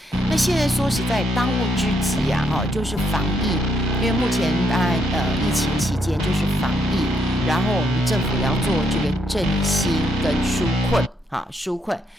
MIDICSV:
0, 0, Header, 1, 3, 480
1, 0, Start_track
1, 0, Key_signature, 2, "minor"
1, 0, Tempo, 809717
1, 79, Time_signature, 4, 2, 24, 8
1, 6565, End_track
2, 0, Start_track
2, 0, Title_t, "Distorted electric guitar"
2, 0, Program_c, 0, 30
2, 79, Note_on_c, 0, 35, 84
2, 82, Note_on_c, 0, 42, 90
2, 82, Note_on_c, 0, 47, 91
2, 553, Note_off_c, 0, 35, 0
2, 554, Note_off_c, 0, 42, 0
2, 554, Note_off_c, 0, 47, 0
2, 562, Note_on_c, 0, 47, 88
2, 565, Note_on_c, 0, 54, 90
2, 569, Note_on_c, 0, 59, 92
2, 1035, Note_off_c, 0, 47, 0
2, 1036, Note_off_c, 0, 54, 0
2, 1037, Note_on_c, 0, 35, 89
2, 1038, Note_off_c, 0, 59, 0
2, 1040, Note_on_c, 0, 42, 97
2, 1043, Note_on_c, 0, 47, 105
2, 1272, Note_off_c, 0, 35, 0
2, 1273, Note_off_c, 0, 42, 0
2, 1275, Note_off_c, 0, 47, 0
2, 1286, Note_on_c, 0, 38, 80
2, 1290, Note_on_c, 0, 45, 95
2, 1290, Note_on_c, 0, 50, 88
2, 1517, Note_off_c, 0, 38, 0
2, 1519, Note_off_c, 0, 45, 0
2, 1519, Note_off_c, 0, 50, 0
2, 1528, Note_on_c, 0, 42, 62
2, 1529, Note_on_c, 0, 35, 57
2, 1717, Note_off_c, 0, 35, 0
2, 1717, Note_off_c, 0, 42, 0
2, 1761, Note_on_c, 0, 43, 96
2, 1765, Note_on_c, 0, 50, 100
2, 1766, Note_on_c, 0, 55, 94
2, 1994, Note_off_c, 0, 43, 0
2, 1996, Note_off_c, 0, 50, 0
2, 1997, Note_off_c, 0, 55, 0
2, 2003, Note_on_c, 0, 35, 81
2, 2006, Note_on_c, 0, 42, 91
2, 2007, Note_on_c, 0, 47, 95
2, 2473, Note_off_c, 0, 47, 0
2, 2476, Note_off_c, 0, 35, 0
2, 2477, Note_off_c, 0, 42, 0
2, 2480, Note_on_c, 0, 47, 75
2, 2483, Note_on_c, 0, 54, 90
2, 2485, Note_on_c, 0, 59, 99
2, 2954, Note_off_c, 0, 47, 0
2, 2955, Note_off_c, 0, 54, 0
2, 2956, Note_off_c, 0, 59, 0
2, 2959, Note_on_c, 0, 35, 84
2, 2963, Note_on_c, 0, 42, 94
2, 2964, Note_on_c, 0, 47, 110
2, 3191, Note_off_c, 0, 35, 0
2, 3193, Note_on_c, 0, 38, 89
2, 3195, Note_off_c, 0, 42, 0
2, 3196, Note_off_c, 0, 47, 0
2, 3199, Note_on_c, 0, 45, 90
2, 3199, Note_on_c, 0, 50, 90
2, 3430, Note_off_c, 0, 38, 0
2, 3433, Note_off_c, 0, 45, 0
2, 3433, Note_off_c, 0, 50, 0
2, 3435, Note_on_c, 0, 35, 60
2, 3438, Note_on_c, 0, 42, 64
2, 3630, Note_off_c, 0, 35, 0
2, 3631, Note_off_c, 0, 42, 0
2, 3672, Note_on_c, 0, 43, 85
2, 3676, Note_on_c, 0, 50, 101
2, 3679, Note_on_c, 0, 55, 98
2, 3909, Note_off_c, 0, 43, 0
2, 3911, Note_off_c, 0, 50, 0
2, 3912, Note_on_c, 0, 35, 80
2, 3913, Note_off_c, 0, 55, 0
2, 3916, Note_on_c, 0, 42, 96
2, 3918, Note_on_c, 0, 47, 96
2, 4385, Note_off_c, 0, 47, 0
2, 4389, Note_off_c, 0, 35, 0
2, 4389, Note_off_c, 0, 42, 0
2, 4392, Note_on_c, 0, 47, 83
2, 4395, Note_on_c, 0, 54, 90
2, 4399, Note_on_c, 0, 59, 89
2, 4868, Note_off_c, 0, 47, 0
2, 4870, Note_off_c, 0, 54, 0
2, 4872, Note_off_c, 0, 59, 0
2, 4873, Note_on_c, 0, 35, 97
2, 4876, Note_on_c, 0, 42, 99
2, 4877, Note_on_c, 0, 47, 104
2, 5109, Note_off_c, 0, 35, 0
2, 5110, Note_off_c, 0, 42, 0
2, 5111, Note_off_c, 0, 47, 0
2, 5114, Note_on_c, 0, 38, 85
2, 5118, Note_on_c, 0, 45, 96
2, 5120, Note_on_c, 0, 50, 98
2, 5349, Note_off_c, 0, 38, 0
2, 5351, Note_off_c, 0, 45, 0
2, 5352, Note_off_c, 0, 50, 0
2, 5352, Note_on_c, 0, 35, 56
2, 5355, Note_on_c, 0, 42, 72
2, 5547, Note_off_c, 0, 35, 0
2, 5548, Note_off_c, 0, 42, 0
2, 5591, Note_on_c, 0, 43, 87
2, 5595, Note_on_c, 0, 50, 92
2, 5597, Note_on_c, 0, 55, 100
2, 5827, Note_off_c, 0, 43, 0
2, 5829, Note_off_c, 0, 50, 0
2, 5830, Note_off_c, 0, 55, 0
2, 5832, Note_on_c, 0, 35, 84
2, 5833, Note_on_c, 0, 42, 85
2, 5838, Note_on_c, 0, 47, 95
2, 6303, Note_off_c, 0, 47, 0
2, 6306, Note_off_c, 0, 35, 0
2, 6307, Note_off_c, 0, 42, 0
2, 6310, Note_on_c, 0, 47, 89
2, 6314, Note_on_c, 0, 54, 101
2, 6316, Note_on_c, 0, 59, 92
2, 6565, Note_off_c, 0, 47, 0
2, 6565, Note_off_c, 0, 54, 0
2, 6565, Note_off_c, 0, 59, 0
2, 6565, End_track
3, 0, Start_track
3, 0, Title_t, "Fingered electric bass"
3, 0, Program_c, 1, 33
3, 82, Note_on_c, 1, 23, 93
3, 538, Note_off_c, 1, 23, 0
3, 564, Note_on_c, 1, 35, 97
3, 1019, Note_off_c, 1, 35, 0
3, 1044, Note_on_c, 1, 23, 79
3, 1266, Note_off_c, 1, 23, 0
3, 1285, Note_on_c, 1, 26, 84
3, 1507, Note_off_c, 1, 26, 0
3, 1529, Note_on_c, 1, 23, 73
3, 1749, Note_off_c, 1, 23, 0
3, 1766, Note_on_c, 1, 31, 87
3, 1987, Note_off_c, 1, 31, 0
3, 2008, Note_on_c, 1, 23, 89
3, 2461, Note_off_c, 1, 23, 0
3, 2484, Note_on_c, 1, 35, 102
3, 2939, Note_off_c, 1, 35, 0
3, 2961, Note_on_c, 1, 23, 92
3, 3185, Note_off_c, 1, 23, 0
3, 3201, Note_on_c, 1, 26, 90
3, 3425, Note_off_c, 1, 26, 0
3, 3440, Note_on_c, 1, 23, 78
3, 3664, Note_off_c, 1, 23, 0
3, 3682, Note_on_c, 1, 31, 88
3, 3905, Note_off_c, 1, 31, 0
3, 3922, Note_on_c, 1, 23, 88
3, 4378, Note_off_c, 1, 23, 0
3, 4400, Note_on_c, 1, 35, 97
3, 4856, Note_off_c, 1, 35, 0
3, 4878, Note_on_c, 1, 23, 91
3, 5101, Note_off_c, 1, 23, 0
3, 5117, Note_on_c, 1, 26, 88
3, 5341, Note_off_c, 1, 26, 0
3, 5359, Note_on_c, 1, 23, 73
3, 5582, Note_off_c, 1, 23, 0
3, 5598, Note_on_c, 1, 31, 92
3, 5820, Note_off_c, 1, 31, 0
3, 5838, Note_on_c, 1, 23, 94
3, 6293, Note_off_c, 1, 23, 0
3, 6318, Note_on_c, 1, 35, 93
3, 6565, Note_off_c, 1, 35, 0
3, 6565, End_track
0, 0, End_of_file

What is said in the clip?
那现在说实在，当务之急啊，哈，就是防疫，因为目前啊，呃，疫情期间就是防疫，然后我们政府也要做这个振兴跟纾困，哈，纾困，